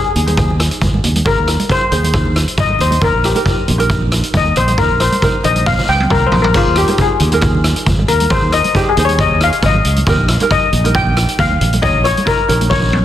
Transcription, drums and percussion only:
0.16 closed hi-hat, low conga
0.27 closed hi-hat, high conga
0.37 kick, cross-stick, closed hi-hat
0.50 low conga
0.60 cross-stick, closed hi-hat
0.71 closed hi-hat
0.82 kick, closed hi-hat, high conga
0.94 high conga
1.04 closed hi-hat, low conga
1.16 closed hi-hat, high conga
1.26 kick, closed hi-hat
1.48 cross-stick, closed hi-hat
1.60 closed hi-hat, high conga
1.69 kick, closed hi-hat
1.92 closed hi-hat, low conga
2.03 closed hi-hat, high conga
2.14 kick, cross-stick, closed hi-hat
2.25 low conga
2.36 cross-stick, closed hi-hat
2.48 closed hi-hat
2.57 kick, closed hi-hat, high conga
2.69 high conga
2.79 closed hi-hat, low conga
2.91 closed hi-hat, high conga
3.02 kick
3.24 cross-stick, closed hi-hat
3.35 closed hi-hat, high conga
3.46 kick, closed hi-hat
3.68 closed hi-hat, low conga
3.80 closed hi-hat, high conga
3.90 kick, cross-stick, closed hi-hat
4.01 low conga
4.12 cross-stick, closed hi-hat
4.23 closed hi-hat
4.34 kick, closed hi-hat, high conga
4.46 high conga
4.56 closed hi-hat, low conga
4.68 closed hi-hat, high conga
4.78 kick, closed hi-hat
5.00 cross-stick, closed hi-hat
5.12 closed hi-hat, high conga
5.22 kick, closed hi-hat
5.44 closed hi-hat, low conga
5.56 closed hi-hat, high conga
5.66 kick, snare
5.78 snare, low conga
6.00 high tom
6.10 kick, mid tom, high conga
6.22 high conga
6.32 floor tom, low conga
6.44 floor tom, high conga
6.54 kick, closed hi-hat, splash
6.76 cross-stick, closed hi-hat
6.88 closed hi-hat, high conga
6.98 kick, closed hi-hat
7.20 closed hi-hat, low conga
7.32 closed hi-hat, high conga
7.41 kick, cross-stick, closed hi-hat
7.55 low conga
7.64 cross-stick, closed hi-hat
7.76 closed hi-hat
7.86 kick, closed hi-hat, high conga
7.99 high conga
8.08 closed hi-hat, low conga
8.20 closed hi-hat, high conga
8.30 kick, closed hi-hat
8.52 cross-stick, closed hi-hat
8.64 closed hi-hat, high conga
8.75 kick, closed hi-hat
8.97 closed hi-hat, low conga
9.09 closed hi-hat, high conga
9.19 kick, cross-stick, closed hi-hat
9.31 low conga
9.41 cross-stick, closed hi-hat
9.52 closed hi-hat
9.63 kick, closed hi-hat, high conga
9.75 high conga
9.85 closed hi-hat
9.96 closed hi-hat, high conga
10.07 kick, closed hi-hat
10.28 cross-stick, closed hi-hat
10.40 closed hi-hat, high conga
10.50 kick, closed hi-hat
10.73 closed hi-hat, low conga
10.85 closed hi-hat, high conga
10.95 kick, cross-stick, closed hi-hat
11.07 low conga
11.17 cross-stick, closed hi-hat
11.28 closed hi-hat
11.39 kick, closed hi-hat, high conga
11.51 high conga
11.61 closed hi-hat, low conga
11.73 closed hi-hat, high conga
11.83 kick, closed hi-hat
12.05 cross-stick, closed hi-hat
12.17 closed hi-hat, high conga
12.27 kick, closed hi-hat
12.49 closed hi-hat, low conga
12.61 closed hi-hat, high conga
12.71 kick, snare
12.82 low conga
12.93 high tom

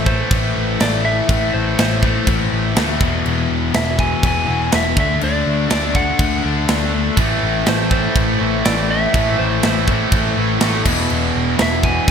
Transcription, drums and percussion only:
0.06 kick
0.31 kick, crash
0.80 snare, crash
1.29 kick, crash
1.78 snare, crash
2.03 kick
2.27 kick, crash
2.76 snare, crash
3.01 kick
3.26 crash
3.74 snare, crash
3.99 kick
4.23 kick, crash
4.72 snare, crash
4.97 kick
5.21 crash
5.70 snare, crash
5.95 kick
6.19 kick, crash
6.68 snare, crash
7.17 kick, crash
7.66 snare, crash
7.91 kick
8.16 kick, crash
8.65 snare, crash
9.14 kick, crash
9.63 snare, crash
9.88 kick
10.12 kick, crash
10.61 snare, crash
10.86 kick, crash
11.10 crash
11.59 snare, crash
11.83 kick

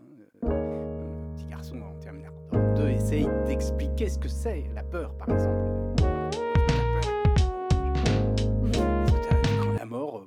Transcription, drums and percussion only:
5.98 kick, closed hi-hat
6.32 closed hi-hat
6.55 kick
6.69 snare, closed hi-hat
7.03 closed hi-hat
7.25 kick
7.36 kick, closed hi-hat
7.70 kick, closed hi-hat
7.95 snare
8.06 snare, closed hi-hat
8.38 closed hi-hat
8.74 closed hi-hat
9.08 kick, closed hi-hat
9.31 kick
9.44 snare, closed hi-hat

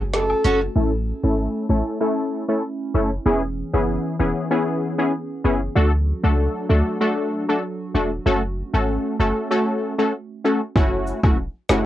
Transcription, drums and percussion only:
0.13 snare, closed hi-hat
0.30 high woodblock
0.44 closed hi-hat, cabasa
10.76 kick, high woodblock
11.07 cabasa
11.23 kick, high woodblock
11.69 snare, cabasa, high woodblock

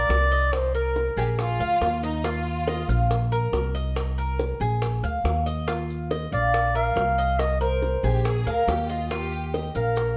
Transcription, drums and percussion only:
0.10 high bongo, low bongo, maracas
0.32 maracas
0.53 high bongo, maracas
0.75 maracas
0.96 high bongo, maracas
1.17 high bongo, maracas
1.39 high bongo, maracas
1.60 high bongo, maracas
1.82 high bongo, low bongo, maracas
2.03 high bongo, maracas
2.24 high bongo, maracas
2.46 maracas
2.67 high bongo, maracas
2.89 maracas
3.11 high bongo, maracas
3.32 maracas
3.53 high bongo, low bongo, maracas
3.75 maracas
3.96 high bongo, maracas
4.19 maracas
4.39 high bongo, maracas
4.61 high bongo, maracas
4.82 high bongo, maracas
5.04 high bongo, maracas
5.25 high bongo, low bongo, maracas
5.47 high bongo, maracas
5.68 high bongo, maracas
5.90 maracas
6.11 high bongo, maracas
6.32 maracas
6.54 high bongo, maracas
6.75 maracas
6.97 high bongo, low bongo, maracas
7.18 maracas
7.39 high bongo, maracas
7.61 maracas
7.82 high bongo, maracas
8.04 high bongo, maracas
8.25 high bongo, maracas
8.46 high bongo, maracas
8.68 high bongo, low bongo, maracas
8.89 high bongo, maracas
9.11 high bongo, maracas
9.32 maracas
9.54 high bongo, maracas
9.75 maracas
9.96 high bongo, maracas

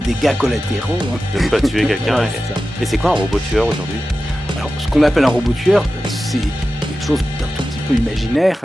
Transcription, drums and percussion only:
0.05 kick, crash
0.23 crash
0.44 crash
0.63 crash
0.81 crash
1.00 snare, crash
1.20 crash
1.40 kick, crash
1.59 kick, crash
1.78 crash
1.97 crash
2.17 crash
2.36 crash
2.56 snare, crash
2.75 crash
2.94 kick, crash
3.14 snare
3.33 kick, crash
3.51 kick, crash
3.71 snare, crash
3.90 crash
4.10 kick, crash
4.29 kick, crash
4.49 snare, crash
4.68 crash
4.88 kick, crash
5.08 kick, crash
5.27 snare, crash
5.46 kick, crash
5.65 crash
5.85 kick, crash
6.04 snare, crash
6.24 crash
6.43 kick, crash
6.62 kick, crash
6.82 snare, crash
7.00 crash
7.20 kick, crash
7.39 kick, crash
7.59 snare, crash
7.78 crash
7.97 kick, crash
8.16 kick, crash

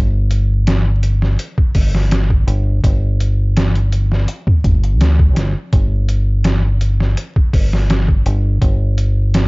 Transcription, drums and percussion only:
0.31 closed hi-hat
0.67 snare, closed hi-hat
1.03 closed hi-hat
1.22 snare
1.39 closed hi-hat
1.58 kick
1.75 kick, open hi-hat
1.95 snare
2.11 snare, closed hi-hat
2.30 kick
2.48 closed hi-hat
2.84 kick, closed hi-hat
3.20 closed hi-hat
3.57 snare, closed hi-hat
3.75 closed hi-hat
3.92 closed hi-hat
4.12 snare
4.28 closed hi-hat
4.47 kick
4.64 kick, closed hi-hat
4.84 closed hi-hat
5.01 snare, closed hi-hat
5.19 kick
5.36 snare, closed hi-hat
5.73 kick, closed hi-hat
6.09 closed hi-hat
6.44 snare, closed hi-hat
6.81 closed hi-hat
7.00 snare
7.17 closed hi-hat
7.36 kick
7.53 kick, open hi-hat
7.73 snare
7.90 snare, closed hi-hat
8.08 kick
8.26 closed hi-hat
8.62 kick, closed hi-hat
8.98 closed hi-hat
9.34 snare, closed hi-hat

